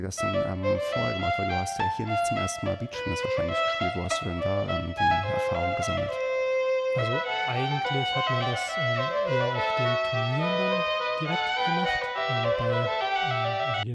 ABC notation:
X:1
M:12/8
L:1/16
Q:3/8=69
K:Ephr
V:1 name="Violin"
z e d2 c d e2 f2 g2 a2 f2 e2 d2 B2 c d | e2 f2 e2 d2 e2 ^g e c2 f2 e d c6 | e2 ^f2 g2 f3 e g f e3 d c d e6 | ^d6 ^f2 g2 f2 e2 =d2 e2 g f e d e f |]
V:2 name="Violin"
z24 | z24 | z B A2 G A B2 c2 d2 e2 c2 B2 A2 ^F2 G A | B2 c2 B2 A2 B2 ^d B G2 c2 B A G6 |]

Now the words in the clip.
das denn ähm, vorher gemacht? Weil du hast ja hier nicht zum ersten Mal Beachtennis wahrscheinlich gespielt. Wo hast du denn da ähm, die Erfahrung gesammelt? Also eigentlich hat man das ähm, eher auf den Turnieren dann direkt gemacht. Ähm, bei, ähm, also hier